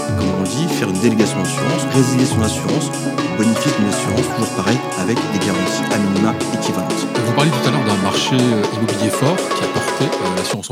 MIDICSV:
0, 0, Header, 1, 7, 480
1, 0, Start_track
1, 0, Tempo, 495868
1, 1161, Time_signature, 4, 2, 24, 8
1, 10200, End_track
2, 0, Start_track
2, 0, Title_t, "Synth texture"
2, 0, Program_c, 0, 99
2, 0, Note_on_c, 0, 80, 81
2, 10200, Note_off_c, 0, 80, 0
2, 10200, End_track
3, 0, Start_track
3, 0, Title_t, "Analog polysynth"
3, 0, Program_c, 1, 90
3, 0, Note_on_c, 1, 50, 75
3, 0, Note_on_c, 1, 57, 71
3, 0, Note_on_c, 1, 62, 70
3, 0, Note_on_c, 1, 66, 70
3, 0, Note_on_c, 1, 74, 82
3, 1132, Note_off_c, 1, 50, 0
3, 1132, Note_off_c, 1, 57, 0
3, 1132, Note_off_c, 1, 62, 0
3, 1132, Note_off_c, 1, 66, 0
3, 1132, Note_off_c, 1, 74, 0
3, 1159, Note_on_c, 1, 59, 81
3, 1160, Note_on_c, 1, 49, 82
3, 1160, Note_on_c, 1, 64, 74
3, 1160, Note_on_c, 1, 68, 79
3, 1160, Note_on_c, 1, 73, 96
3, 1494, Note_off_c, 1, 49, 0
3, 1494, Note_off_c, 1, 59, 0
3, 1494, Note_off_c, 1, 64, 0
3, 1494, Note_off_c, 1, 68, 0
3, 1494, Note_off_c, 1, 73, 0
3, 1523, Note_on_c, 1, 49, 96
3, 1523, Note_on_c, 1, 59, 88
3, 1523, Note_on_c, 1, 64, 91
3, 1523, Note_on_c, 1, 68, 87
3, 1524, Note_on_c, 1, 73, 110
3, 1852, Note_off_c, 1, 49, 0
3, 1852, Note_off_c, 1, 59, 0
3, 1852, Note_off_c, 1, 64, 0
3, 1852, Note_off_c, 1, 68, 0
3, 1852, Note_off_c, 1, 73, 0
3, 1880, Note_on_c, 1, 49, 76
3, 1880, Note_on_c, 1, 59, 68
3, 1880, Note_on_c, 1, 64, 72
3, 1880, Note_on_c, 1, 68, 67
3, 1880, Note_on_c, 1, 73, 83
3, 3052, Note_off_c, 1, 49, 0
3, 3052, Note_off_c, 1, 59, 0
3, 3052, Note_off_c, 1, 64, 0
3, 3052, Note_off_c, 1, 68, 0
3, 3052, Note_off_c, 1, 73, 0
3, 3079, Note_on_c, 1, 47, 85
3, 3079, Note_on_c, 1, 59, 76
3, 3079, Note_on_c, 1, 62, 79
3, 3080, Note_on_c, 1, 66, 81
3, 3080, Note_on_c, 1, 73, 98
3, 3414, Note_off_c, 1, 47, 0
3, 3414, Note_off_c, 1, 59, 0
3, 3414, Note_off_c, 1, 62, 0
3, 3414, Note_off_c, 1, 66, 0
3, 3414, Note_off_c, 1, 73, 0
3, 3443, Note_on_c, 1, 47, 101
3, 3443, Note_on_c, 1, 59, 89
3, 3443, Note_on_c, 1, 62, 92
3, 3443, Note_on_c, 1, 66, 89
3, 3443, Note_on_c, 1, 73, 111
3, 3772, Note_off_c, 1, 47, 0
3, 3772, Note_off_c, 1, 59, 0
3, 3772, Note_off_c, 1, 62, 0
3, 3772, Note_off_c, 1, 66, 0
3, 3772, Note_off_c, 1, 73, 0
3, 3800, Note_on_c, 1, 47, 74
3, 3800, Note_on_c, 1, 59, 69
3, 3800, Note_on_c, 1, 62, 66
3, 3800, Note_on_c, 1, 66, 70
3, 3800, Note_on_c, 1, 73, 83
3, 4972, Note_off_c, 1, 47, 0
3, 4972, Note_off_c, 1, 59, 0
3, 4972, Note_off_c, 1, 62, 0
3, 4972, Note_off_c, 1, 66, 0
3, 4972, Note_off_c, 1, 73, 0
3, 5000, Note_on_c, 1, 45, 85
3, 5000, Note_on_c, 1, 57, 77
3, 5000, Note_on_c, 1, 61, 74
3, 5000, Note_on_c, 1, 64, 81
3, 5000, Note_on_c, 1, 73, 93
3, 5334, Note_off_c, 1, 45, 0
3, 5334, Note_off_c, 1, 57, 0
3, 5334, Note_off_c, 1, 61, 0
3, 5334, Note_off_c, 1, 64, 0
3, 5334, Note_off_c, 1, 73, 0
3, 5363, Note_on_c, 1, 45, 98
3, 5363, Note_on_c, 1, 57, 90
3, 5363, Note_on_c, 1, 61, 93
3, 5363, Note_on_c, 1, 64, 92
3, 5363, Note_on_c, 1, 73, 109
3, 5692, Note_off_c, 1, 45, 0
3, 5692, Note_off_c, 1, 57, 0
3, 5692, Note_off_c, 1, 61, 0
3, 5692, Note_off_c, 1, 64, 0
3, 5692, Note_off_c, 1, 73, 0
3, 5719, Note_on_c, 1, 45, 78
3, 5719, Note_on_c, 1, 57, 70
3, 5719, Note_on_c, 1, 61, 71
3, 5719, Note_on_c, 1, 73, 86
3, 5720, Note_on_c, 1, 64, 68
3, 6892, Note_off_c, 1, 45, 0
3, 6892, Note_off_c, 1, 57, 0
3, 6892, Note_off_c, 1, 61, 0
3, 6892, Note_off_c, 1, 64, 0
3, 6892, Note_off_c, 1, 73, 0
3, 6919, Note_on_c, 1, 50, 88
3, 6919, Note_on_c, 1, 62, 78
3, 6919, Note_on_c, 1, 66, 75
3, 6919, Note_on_c, 1, 74, 93
3, 6920, Note_on_c, 1, 57, 81
3, 7254, Note_off_c, 1, 50, 0
3, 7254, Note_off_c, 1, 57, 0
3, 7254, Note_off_c, 1, 62, 0
3, 7254, Note_off_c, 1, 66, 0
3, 7254, Note_off_c, 1, 74, 0
3, 7283, Note_on_c, 1, 50, 100
3, 7283, Note_on_c, 1, 57, 94
3, 7283, Note_on_c, 1, 62, 94
3, 7283, Note_on_c, 1, 66, 96
3, 7283, Note_on_c, 1, 74, 114
3, 7612, Note_off_c, 1, 50, 0
3, 7612, Note_off_c, 1, 57, 0
3, 7612, Note_off_c, 1, 62, 0
3, 7612, Note_off_c, 1, 66, 0
3, 7612, Note_off_c, 1, 74, 0
3, 7639, Note_on_c, 1, 50, 81
3, 7639, Note_on_c, 1, 57, 68
3, 7639, Note_on_c, 1, 62, 71
3, 7639, Note_on_c, 1, 66, 74
3, 7639, Note_on_c, 1, 74, 85
3, 8812, Note_off_c, 1, 50, 0
3, 8812, Note_off_c, 1, 57, 0
3, 8812, Note_off_c, 1, 62, 0
3, 8812, Note_off_c, 1, 66, 0
3, 8812, Note_off_c, 1, 74, 0
3, 8839, Note_on_c, 1, 49, 85
3, 8839, Note_on_c, 1, 59, 76
3, 8839, Note_on_c, 1, 68, 81
3, 8839, Note_on_c, 1, 73, 98
3, 8840, Note_on_c, 1, 64, 78
3, 9174, Note_off_c, 1, 49, 0
3, 9174, Note_off_c, 1, 59, 0
3, 9174, Note_off_c, 1, 64, 0
3, 9174, Note_off_c, 1, 68, 0
3, 9174, Note_off_c, 1, 73, 0
3, 9203, Note_on_c, 1, 49, 100
3, 9203, Note_on_c, 1, 59, 94
3, 9203, Note_on_c, 1, 64, 91
3, 9203, Note_on_c, 1, 68, 88
3, 9203, Note_on_c, 1, 73, 108
3, 9532, Note_off_c, 1, 49, 0
3, 9532, Note_off_c, 1, 59, 0
3, 9532, Note_off_c, 1, 64, 0
3, 9532, Note_off_c, 1, 68, 0
3, 9532, Note_off_c, 1, 73, 0
3, 9559, Note_on_c, 1, 49, 76
3, 9559, Note_on_c, 1, 68, 74
3, 9560, Note_on_c, 1, 59, 71
3, 9560, Note_on_c, 1, 64, 70
3, 9560, Note_on_c, 1, 73, 82
3, 10200, Note_off_c, 1, 49, 0
3, 10200, Note_off_c, 1, 59, 0
3, 10200, Note_off_c, 1, 64, 0
3, 10200, Note_off_c, 1, 68, 0
3, 10200, Note_off_c, 1, 73, 0
3, 10200, End_track
4, 0, Start_track
4, 0, Title_t, "Synth arpeggio sound"
4, 0, Program_c, 2, 84
4, 83, Note_on_c, 2, 62, 61
4, 161, Note_off_c, 2, 62, 0
4, 200, Note_on_c, 2, 62, 63
4, 282, Note_off_c, 2, 62, 0
4, 323, Note_on_c, 2, 69, 89
4, 400, Note_off_c, 2, 69, 0
4, 440, Note_on_c, 2, 62, 65
4, 522, Note_off_c, 2, 62, 0
4, 563, Note_on_c, 2, 62, 62
4, 641, Note_off_c, 2, 62, 0
4, 679, Note_on_c, 2, 69, 91
4, 762, Note_off_c, 2, 69, 0
4, 803, Note_on_c, 2, 62, 63
4, 880, Note_off_c, 2, 62, 0
4, 919, Note_on_c, 2, 62, 61
4, 1002, Note_off_c, 2, 62, 0
4, 1043, Note_on_c, 2, 62, 61
4, 1121, Note_off_c, 2, 62, 0
4, 1159, Note_on_c, 2, 71, 93
4, 1241, Note_off_c, 2, 71, 0
4, 1283, Note_on_c, 2, 61, 58
4, 1361, Note_off_c, 2, 61, 0
4, 1400, Note_on_c, 2, 61, 63
4, 1482, Note_off_c, 2, 61, 0
4, 1523, Note_on_c, 2, 73, 90
4, 1601, Note_off_c, 2, 73, 0
4, 1639, Note_on_c, 2, 61, 62
4, 1721, Note_off_c, 2, 61, 0
4, 1763, Note_on_c, 2, 61, 64
4, 1840, Note_off_c, 2, 61, 0
4, 1879, Note_on_c, 2, 68, 98
4, 1962, Note_off_c, 2, 68, 0
4, 2003, Note_on_c, 2, 61, 63
4, 2081, Note_off_c, 2, 61, 0
4, 2120, Note_on_c, 2, 61, 64
4, 2202, Note_off_c, 2, 61, 0
4, 2243, Note_on_c, 2, 68, 86
4, 2320, Note_off_c, 2, 68, 0
4, 2360, Note_on_c, 2, 61, 66
4, 2442, Note_off_c, 2, 61, 0
4, 2483, Note_on_c, 2, 61, 65
4, 2561, Note_off_c, 2, 61, 0
4, 2599, Note_on_c, 2, 71, 94
4, 2682, Note_off_c, 2, 71, 0
4, 2723, Note_on_c, 2, 61, 65
4, 2801, Note_off_c, 2, 61, 0
4, 2840, Note_on_c, 2, 61, 61
4, 2922, Note_off_c, 2, 61, 0
4, 2963, Note_on_c, 2, 61, 63
4, 3041, Note_off_c, 2, 61, 0
4, 3079, Note_on_c, 2, 73, 103
4, 3162, Note_off_c, 2, 73, 0
4, 3203, Note_on_c, 2, 66, 62
4, 3280, Note_off_c, 2, 66, 0
4, 3319, Note_on_c, 2, 66, 65
4, 3402, Note_off_c, 2, 66, 0
4, 3443, Note_on_c, 2, 74, 85
4, 3521, Note_off_c, 2, 74, 0
4, 3560, Note_on_c, 2, 66, 61
4, 3642, Note_off_c, 2, 66, 0
4, 3684, Note_on_c, 2, 66, 66
4, 3761, Note_off_c, 2, 66, 0
4, 3800, Note_on_c, 2, 76, 95
4, 3882, Note_off_c, 2, 76, 0
4, 3923, Note_on_c, 2, 66, 63
4, 4000, Note_off_c, 2, 66, 0
4, 4039, Note_on_c, 2, 66, 66
4, 4122, Note_off_c, 2, 66, 0
4, 4163, Note_on_c, 2, 78, 88
4, 4241, Note_off_c, 2, 78, 0
4, 4280, Note_on_c, 2, 66, 68
4, 4362, Note_off_c, 2, 66, 0
4, 4403, Note_on_c, 2, 66, 67
4, 4480, Note_off_c, 2, 66, 0
4, 4519, Note_on_c, 2, 80, 92
4, 4601, Note_off_c, 2, 80, 0
4, 4642, Note_on_c, 2, 66, 65
4, 4720, Note_off_c, 2, 66, 0
4, 4759, Note_on_c, 2, 66, 66
4, 4841, Note_off_c, 2, 66, 0
4, 4882, Note_on_c, 2, 66, 62
4, 4960, Note_off_c, 2, 66, 0
4, 4999, Note_on_c, 2, 69, 97
4, 5081, Note_off_c, 2, 69, 0
4, 5122, Note_on_c, 2, 57, 59
4, 5200, Note_off_c, 2, 57, 0
4, 5238, Note_on_c, 2, 57, 67
4, 5321, Note_off_c, 2, 57, 0
4, 5362, Note_on_c, 2, 71, 88
4, 5440, Note_off_c, 2, 71, 0
4, 5479, Note_on_c, 2, 57, 65
4, 5562, Note_off_c, 2, 57, 0
4, 5602, Note_on_c, 2, 57, 68
4, 5680, Note_off_c, 2, 57, 0
4, 5719, Note_on_c, 2, 68, 91
4, 5802, Note_off_c, 2, 68, 0
4, 5843, Note_on_c, 2, 57, 60
4, 5920, Note_off_c, 2, 57, 0
4, 5959, Note_on_c, 2, 57, 64
4, 6042, Note_off_c, 2, 57, 0
4, 6082, Note_on_c, 2, 68, 90
4, 6160, Note_off_c, 2, 68, 0
4, 6199, Note_on_c, 2, 57, 63
4, 6282, Note_off_c, 2, 57, 0
4, 6322, Note_on_c, 2, 57, 68
4, 6400, Note_off_c, 2, 57, 0
4, 6439, Note_on_c, 2, 69, 92
4, 6521, Note_off_c, 2, 69, 0
4, 6563, Note_on_c, 2, 57, 64
4, 6640, Note_off_c, 2, 57, 0
4, 6679, Note_on_c, 2, 57, 65
4, 6761, Note_off_c, 2, 57, 0
4, 6803, Note_on_c, 2, 57, 66
4, 6880, Note_off_c, 2, 57, 0
4, 6919, Note_on_c, 2, 69, 105
4, 7002, Note_off_c, 2, 69, 0
4, 7043, Note_on_c, 2, 62, 61
4, 7121, Note_off_c, 2, 62, 0
4, 7160, Note_on_c, 2, 62, 64
4, 7242, Note_off_c, 2, 62, 0
4, 7283, Note_on_c, 2, 71, 96
4, 7361, Note_off_c, 2, 71, 0
4, 7400, Note_on_c, 2, 62, 65
4, 7482, Note_off_c, 2, 62, 0
4, 7524, Note_on_c, 2, 62, 67
4, 7601, Note_off_c, 2, 62, 0
4, 7640, Note_on_c, 2, 69, 95
4, 7722, Note_off_c, 2, 69, 0
4, 7764, Note_on_c, 2, 62, 63
4, 7841, Note_off_c, 2, 62, 0
4, 7880, Note_on_c, 2, 62, 68
4, 7962, Note_off_c, 2, 62, 0
4, 8003, Note_on_c, 2, 69, 90
4, 8081, Note_off_c, 2, 69, 0
4, 8120, Note_on_c, 2, 62, 64
4, 8202, Note_off_c, 2, 62, 0
4, 8243, Note_on_c, 2, 62, 67
4, 8321, Note_off_c, 2, 62, 0
4, 8359, Note_on_c, 2, 69, 95
4, 8442, Note_off_c, 2, 69, 0
4, 8483, Note_on_c, 2, 62, 62
4, 8561, Note_off_c, 2, 62, 0
4, 8600, Note_on_c, 2, 62, 66
4, 8682, Note_off_c, 2, 62, 0
4, 8724, Note_on_c, 2, 62, 66
4, 8801, Note_off_c, 2, 62, 0
4, 8840, Note_on_c, 2, 73, 98
4, 8922, Note_off_c, 2, 73, 0
4, 8963, Note_on_c, 2, 61, 60
4, 9041, Note_off_c, 2, 61, 0
4, 9080, Note_on_c, 2, 61, 66
4, 9162, Note_off_c, 2, 61, 0
4, 9203, Note_on_c, 2, 73, 93
4, 9281, Note_off_c, 2, 73, 0
4, 9320, Note_on_c, 2, 61, 65
4, 9402, Note_off_c, 2, 61, 0
4, 9443, Note_on_c, 2, 61, 68
4, 9521, Note_off_c, 2, 61, 0
4, 9560, Note_on_c, 2, 71, 92
4, 9642, Note_off_c, 2, 71, 0
4, 9684, Note_on_c, 2, 61, 61
4, 9761, Note_off_c, 2, 61, 0
4, 9800, Note_on_c, 2, 61, 66
4, 9882, Note_off_c, 2, 61, 0
4, 9924, Note_on_c, 2, 71, 89
4, 10001, Note_off_c, 2, 71, 0
4, 10040, Note_on_c, 2, 61, 66
4, 10122, Note_off_c, 2, 61, 0
4, 10164, Note_on_c, 2, 61, 68
4, 10200, Note_off_c, 2, 61, 0
4, 10200, End_track
5, 0, Start_track
5, 0, Title_t, "Supersaw synth"
5, 0, Program_c, 3, 81
5, 0, Note_on_c, 3, 50, 81
5, 0, Note_on_c, 3, 57, 79
5, 0, Note_on_c, 3, 66, 80
5, 0, Note_on_c, 3, 69, 91
5, 1122, Note_off_c, 3, 57, 0
5, 1122, Note_off_c, 3, 69, 0
5, 1141, Note_off_c, 3, 50, 0
5, 1141, Note_off_c, 3, 66, 0
5, 1161, Note_on_c, 3, 52, 86
5, 1161, Note_on_c, 3, 59, 76
5, 1161, Note_on_c, 3, 68, 77
5, 1161, Note_on_c, 3, 73, 90
5, 3061, Note_off_c, 3, 52, 0
5, 3061, Note_off_c, 3, 68, 0
5, 3080, Note_on_c, 3, 50, 84
5, 3081, Note_on_c, 3, 66, 79
5, 4962, Note_off_c, 3, 59, 0
5, 4981, Note_off_c, 3, 50, 0
5, 4981, Note_off_c, 3, 66, 0
5, 5000, Note_on_c, 3, 49, 88
5, 5000, Note_on_c, 3, 57, 80
5, 5000, Note_on_c, 3, 64, 76
5, 6882, Note_off_c, 3, 73, 0
5, 6901, Note_off_c, 3, 49, 0
5, 6901, Note_off_c, 3, 64, 0
5, 6919, Note_on_c, 3, 66, 76
5, 6920, Note_on_c, 3, 50, 90
5, 6920, Note_on_c, 3, 74, 90
5, 8801, Note_off_c, 3, 57, 0
5, 8821, Note_off_c, 3, 50, 0
5, 8821, Note_off_c, 3, 66, 0
5, 8821, Note_off_c, 3, 74, 0
5, 8839, Note_on_c, 3, 52, 89
5, 8839, Note_on_c, 3, 59, 79
5, 8839, Note_on_c, 3, 68, 80
5, 8839, Note_on_c, 3, 73, 93
5, 10200, Note_off_c, 3, 52, 0
5, 10200, Note_off_c, 3, 59, 0
5, 10200, Note_off_c, 3, 68, 0
5, 10200, Note_off_c, 3, 73, 0
5, 10200, End_track
6, 0, Start_track
6, 0, Title_t, "Riser"
6, 0, Program_c, 4, 103
6, 0, Note_on_c, 4, 60, 72
6, 10200, Note_off_c, 4, 60, 0
6, 10200, End_track
7, 0, Start_track
7, 0, Title_t, "Drums"
7, 82, Note_on_c, 9, 45, 86
7, 179, Note_off_c, 9, 45, 0
7, 200, Note_on_c, 9, 38, 55
7, 297, Note_off_c, 9, 38, 0
7, 439, Note_on_c, 9, 63, 64
7, 440, Note_on_c, 9, 46, 103
7, 536, Note_off_c, 9, 63, 0
7, 537, Note_off_c, 9, 46, 0
7, 680, Note_on_c, 9, 38, 54
7, 777, Note_off_c, 9, 38, 0
7, 920, Note_on_c, 9, 46, 93
7, 1017, Note_off_c, 9, 46, 0
7, 1042, Note_on_c, 9, 63, 95
7, 1139, Note_off_c, 9, 63, 0
7, 1160, Note_on_c, 9, 38, 58
7, 1256, Note_off_c, 9, 38, 0
7, 1400, Note_on_c, 9, 46, 111
7, 1497, Note_off_c, 9, 46, 0
7, 1640, Note_on_c, 9, 38, 61
7, 1737, Note_off_c, 9, 38, 0
7, 1763, Note_on_c, 9, 63, 91
7, 1860, Note_off_c, 9, 63, 0
7, 1880, Note_on_c, 9, 46, 93
7, 1977, Note_off_c, 9, 46, 0
7, 2120, Note_on_c, 9, 38, 60
7, 2216, Note_off_c, 9, 38, 0
7, 2243, Note_on_c, 9, 45, 87
7, 2339, Note_off_c, 9, 45, 0
7, 2359, Note_on_c, 9, 46, 100
7, 2359, Note_on_c, 9, 63, 66
7, 2456, Note_off_c, 9, 46, 0
7, 2456, Note_off_c, 9, 63, 0
7, 2599, Note_on_c, 9, 38, 63
7, 2696, Note_off_c, 9, 38, 0
7, 2839, Note_on_c, 9, 46, 92
7, 2936, Note_off_c, 9, 46, 0
7, 2962, Note_on_c, 9, 63, 94
7, 3059, Note_off_c, 9, 63, 0
7, 3079, Note_on_c, 9, 38, 63
7, 3176, Note_off_c, 9, 38, 0
7, 3320, Note_on_c, 9, 46, 110
7, 3417, Note_off_c, 9, 46, 0
7, 3560, Note_on_c, 9, 38, 63
7, 3656, Note_off_c, 9, 38, 0
7, 3683, Note_on_c, 9, 63, 88
7, 3780, Note_off_c, 9, 63, 0
7, 3799, Note_on_c, 9, 46, 96
7, 3896, Note_off_c, 9, 46, 0
7, 3923, Note_on_c, 9, 45, 90
7, 4020, Note_off_c, 9, 45, 0
7, 4040, Note_on_c, 9, 38, 69
7, 4136, Note_off_c, 9, 38, 0
7, 4279, Note_on_c, 9, 46, 103
7, 4279, Note_on_c, 9, 63, 63
7, 4376, Note_off_c, 9, 46, 0
7, 4376, Note_off_c, 9, 63, 0
7, 4519, Note_on_c, 9, 38, 70
7, 4616, Note_off_c, 9, 38, 0
7, 4760, Note_on_c, 9, 46, 92
7, 4856, Note_off_c, 9, 46, 0
7, 4883, Note_on_c, 9, 63, 86
7, 4980, Note_off_c, 9, 63, 0
7, 5000, Note_on_c, 9, 38, 73
7, 5096, Note_off_c, 9, 38, 0
7, 5240, Note_on_c, 9, 38, 79
7, 5240, Note_on_c, 9, 46, 105
7, 5336, Note_off_c, 9, 38, 0
7, 5336, Note_off_c, 9, 46, 0
7, 5480, Note_on_c, 9, 38, 74
7, 5576, Note_off_c, 9, 38, 0
7, 5602, Note_on_c, 9, 63, 87
7, 5699, Note_off_c, 9, 63, 0
7, 5720, Note_on_c, 9, 38, 76
7, 5720, Note_on_c, 9, 46, 92
7, 5817, Note_off_c, 9, 38, 0
7, 5817, Note_off_c, 9, 46, 0
7, 5960, Note_on_c, 9, 38, 77
7, 6057, Note_off_c, 9, 38, 0
7, 6082, Note_on_c, 9, 45, 82
7, 6179, Note_off_c, 9, 45, 0
7, 6198, Note_on_c, 9, 63, 63
7, 6200, Note_on_c, 9, 38, 77
7, 6200, Note_on_c, 9, 46, 104
7, 6295, Note_off_c, 9, 63, 0
7, 6297, Note_off_c, 9, 38, 0
7, 6297, Note_off_c, 9, 46, 0
7, 6439, Note_on_c, 9, 38, 81
7, 6536, Note_off_c, 9, 38, 0
7, 6679, Note_on_c, 9, 38, 81
7, 6679, Note_on_c, 9, 46, 92
7, 6776, Note_off_c, 9, 38, 0
7, 6776, Note_off_c, 9, 46, 0
7, 6802, Note_on_c, 9, 63, 87
7, 6899, Note_off_c, 9, 63, 0
7, 6919, Note_on_c, 9, 38, 83
7, 7016, Note_off_c, 9, 38, 0
7, 7159, Note_on_c, 9, 38, 85
7, 7159, Note_on_c, 9, 46, 103
7, 7256, Note_off_c, 9, 38, 0
7, 7256, Note_off_c, 9, 46, 0
7, 7400, Note_on_c, 9, 38, 85
7, 7497, Note_off_c, 9, 38, 0
7, 7522, Note_on_c, 9, 63, 90
7, 7619, Note_off_c, 9, 63, 0
7, 7640, Note_on_c, 9, 38, 88
7, 7640, Note_on_c, 9, 46, 94
7, 7737, Note_off_c, 9, 38, 0
7, 7737, Note_off_c, 9, 46, 0
7, 7762, Note_on_c, 9, 45, 85
7, 7859, Note_off_c, 9, 45, 0
7, 7880, Note_on_c, 9, 38, 87
7, 7977, Note_off_c, 9, 38, 0
7, 8119, Note_on_c, 9, 63, 61
7, 8120, Note_on_c, 9, 38, 84
7, 8120, Note_on_c, 9, 46, 94
7, 8216, Note_off_c, 9, 38, 0
7, 8216, Note_off_c, 9, 46, 0
7, 8216, Note_off_c, 9, 63, 0
7, 8360, Note_on_c, 9, 38, 87
7, 8457, Note_off_c, 9, 38, 0
7, 8600, Note_on_c, 9, 38, 89
7, 8600, Note_on_c, 9, 46, 88
7, 8697, Note_off_c, 9, 38, 0
7, 8697, Note_off_c, 9, 46, 0
7, 8723, Note_on_c, 9, 63, 88
7, 8819, Note_off_c, 9, 63, 0
7, 8840, Note_on_c, 9, 38, 86
7, 8937, Note_off_c, 9, 38, 0
7, 8963, Note_on_c, 9, 38, 77
7, 9060, Note_off_c, 9, 38, 0
7, 9080, Note_on_c, 9, 38, 96
7, 9080, Note_on_c, 9, 46, 110
7, 9177, Note_off_c, 9, 38, 0
7, 9177, Note_off_c, 9, 46, 0
7, 9204, Note_on_c, 9, 38, 85
7, 9301, Note_off_c, 9, 38, 0
7, 9320, Note_on_c, 9, 38, 95
7, 9417, Note_off_c, 9, 38, 0
7, 9443, Note_on_c, 9, 63, 93
7, 9444, Note_on_c, 9, 38, 83
7, 9540, Note_off_c, 9, 63, 0
7, 9541, Note_off_c, 9, 38, 0
7, 9560, Note_on_c, 9, 38, 95
7, 9560, Note_on_c, 9, 46, 86
7, 9657, Note_off_c, 9, 38, 0
7, 9657, Note_off_c, 9, 46, 0
7, 9684, Note_on_c, 9, 38, 82
7, 9781, Note_off_c, 9, 38, 0
7, 9800, Note_on_c, 9, 38, 98
7, 9897, Note_off_c, 9, 38, 0
7, 9923, Note_on_c, 9, 45, 78
7, 9924, Note_on_c, 9, 38, 78
7, 10019, Note_off_c, 9, 45, 0
7, 10020, Note_off_c, 9, 38, 0
7, 10039, Note_on_c, 9, 63, 63
7, 10040, Note_on_c, 9, 38, 92
7, 10040, Note_on_c, 9, 46, 99
7, 10136, Note_off_c, 9, 63, 0
7, 10137, Note_off_c, 9, 38, 0
7, 10137, Note_off_c, 9, 46, 0
7, 10164, Note_on_c, 9, 38, 91
7, 10200, Note_off_c, 9, 38, 0
7, 10200, End_track
0, 0, End_of_file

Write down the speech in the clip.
comme on le dit, faire une délégation d'assurance, résilier son assurance au bénéfice d'une assurance, toujours pareil, avec des garanties à minima équivalentes. Vous parliez tout à l'heure d'un marché euh, immobilier fort qui a porté euh, l'assurance